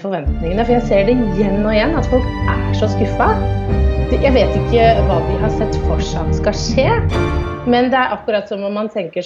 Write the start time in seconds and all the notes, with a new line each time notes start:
0.26 D1 D2 D3 A3 D4 A4 D5 F5, taiko
0.40 D2
0.54 D2 F3
0.69 D2 A3
0.83 D2 A3
0.97 D2 F3
1.12 D2 A3 A5
1.26 D2
1.40 D2 F3
1.55 D2 A3
1.69 D2 A3 A5
1.84 D2
1.97 G1 G2 G3 B3 G4 B4 B5, taiko
2.12 G2
2.26 G1 G2 G3
2.40 G2 B3, taiko
2.54 G1 G2 B3 A5
2.69 G2 G3
2.82 G1 G2 B3 G5
2.98 G2
3.12 G1 G2 G3
3.26 G2 B3, taiko
3.41 G1 G2 B3
3.55 G2
3.68 C2 C3 D#3 G3 C4 D#4 G4 C5 D#5, taiko
3.83 C2
3.97 C2 C3 D#3, taiko mid
4.12 C2 C3 G3, taiko
4.26 C2 C3 G3
4.41 C2 C3 D#3
4.54 C2 C3 G3 G5
4.69 C2
4.83 C2 C3 D#3, taiko mid
4.97 C2 C3 G3, taiko
5.11 C2 C3 G3 A5
5.26 C2
5.40 D#1 D#2 D#3 G3 A#3 G4 A#4 G5, taiko
5.55 D#2
5.69 D#2 D#3, taiko mid
5.83 D#2 D#3 G3, taiko
5.98 D#2 D#3 G3
6.12 D#2 D#3
6.26 D#2 D#3 G3
6.41 D#2
6.55 D#2 D#3, taiko mid
6.69 D#2 D#3 G3, taiko high
6.83 D#2 D#3 G3, taiko low-mid
6.97 D#2, taiko low
7.11 D1 D2 D3 F3 A3 D4 F4 A4 D5 D6, taiko